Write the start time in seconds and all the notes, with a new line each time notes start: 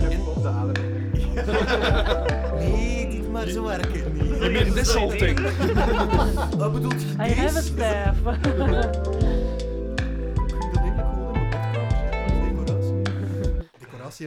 Already playing: G3 C4
0.00 C2 D4 E4 B4
0.37 G2
0.76 finger snap
1.13 C2, kick
1.52 B1
1.74 C2
1.90 C2 D5 G5, kick
2.13 B4 E5
2.29 C2 A4 D5, finger snap
2.52 G4 C5
2.64 A#1 G3 C4, kick
2.68 D4 F4
2.73 A4
3.83 A#1, finger snap
4.21 A#1, kick
4.60 A#1, kick
4.82 kick
5.20 F2, kick
5.37 finger snap
5.75 A#1, kick
6.10 G3 C4, kick, closed hi-hat
6.14 D2 E4 F4
6.19 A4
6.52 D3, closed hi-hat
6.91 finger snap, closed hi-hat
7.29 D2, kick, closed hi-hat
7.67 closed hi-hat
8.06 D2, kick
8.44 D2 G4 C5, finger snap, closed hi-hat
8.66 D2 A4 D5, kick
8.82 C5 F5, closed hi-hat
8.94 closed hi-hat
9.05 G4 C5, closed hi-hat
9.13 closed hi-hat
9.18 A1 A3 C4, kick, closed hi-hat
9.23 E4 G4
9.27 B4
9.60 closed hi-hat
9.98 A1, finger snap, closed hi-hat
10.36 A1 B5, kick, closed hi-hat
10.49 closed hi-hat
10.60 A5, closed hi-hat
10.74 A1 G5, kick, closed hi-hat
10.97 E5, kick
11.36 A2 A4 G5, kick
11.52 B4 E5, finger snap, closed hi-hat
11.74 C5 D5
11.90 A1, kick, closed hi-hat
12.13 A4
12.26 C2 G3 C4, kick, closed hi-hat
12.30 D4 E4
12.35 A#4
12.41 B4
12.67 G2, closed hi-hat
13.05 finger snap, closed hi-hat
13.44 C2, kick, closed hi-hat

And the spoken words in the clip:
heb in- plots de adem in je hand. Nee, dit maar zo werkt het niet. You mean this whole thing? Wat bedoelt je I have a staff. Ik ging dat eigenlijk gewoon in mijn badkamer zetten als decoratie. decoratie